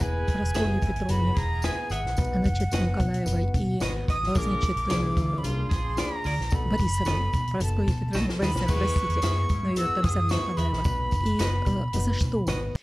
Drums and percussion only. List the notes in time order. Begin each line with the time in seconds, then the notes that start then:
0.00 kick, closed hi-hat, tambourine
0.28 kick, closed hi-hat, tambourine
0.54 snare, closed hi-hat, tambourine
0.82 kick, closed hi-hat, tambourine
0.96 closed hi-hat
1.09 closed hi-hat, tambourine
1.36 kick, snare, closed hi-hat, tambourine
1.62 snare, closed hi-hat, tambourine
1.90 closed hi-hat, tambourine
2.06 snare
2.17 kick, closed hi-hat, tambourine
2.44 kick, closed hi-hat, tambourine
2.60 closed hi-hat
2.71 snare, closed hi-hat, tambourine
3.00 kick, closed hi-hat, tambourine
3.14 closed hi-hat
3.26 closed hi-hat, tambourine
3.54 kick, closed hi-hat, tambourine
3.80 snare, closed hi-hat, tambourine
4.08 kick, closed hi-hat, tambourine
4.23 snare
4.35 kick, closed hi-hat, tambourine
4.62 kick, closed hi-hat, tambourine
4.77 closed hi-hat
4.90 snare, closed hi-hat, tambourine
5.17 kick, closed hi-hat, tambourine
5.44 closed hi-hat, tambourine
5.71 kick, snare, closed hi-hat, tambourine
5.97 snare, closed hi-hat, tambourine
6.24 open hi-hat, tambourine
6.41 snare
6.51 kick, closed hi-hat, tambourine
6.78 kick, closed hi-hat, tambourine
6.94 closed hi-hat
7.05 snare, closed hi-hat, tambourine
7.33 kick, closed hi-hat, tambourine
7.47 closed hi-hat
7.60 closed hi-hat, tambourine
7.88 kick, snare, closed hi-hat, tambourine
8.13 snare, tambourine
8.29 snare
8.42 snare, tambourine
8.56 snare
8.68 kick, crash, tambourine
8.95 kick, closed hi-hat, tambourine
9.10 closed hi-hat
9.22 snare, closed hi-hat, tambourine
9.49 kick, closed hi-hat, tambourine
9.76 closed hi-hat, tambourine
10.04 kick, snare, closed hi-hat, tambourine
10.29 snare, closed hi-hat, tambourine
10.57 closed hi-hat, tambourine
10.73 snare
10.84 kick, closed hi-hat, tambourine
11.11 kick, closed hi-hat, tambourine
11.26 closed hi-hat
11.39 snare, closed hi-hat, tambourine
11.66 kick, closed hi-hat, tambourine
11.93 closed hi-hat, tambourine
12.20 kick, snare, closed hi-hat, tambourine
12.47 snare, closed hi-hat, tambourine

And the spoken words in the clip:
Прасковье Петровне, значит, Николаевой и, э, значит, э, Борисовой, Прасковье Петровне Борисовой, простите, но ее там сам Николаева. И э, за что?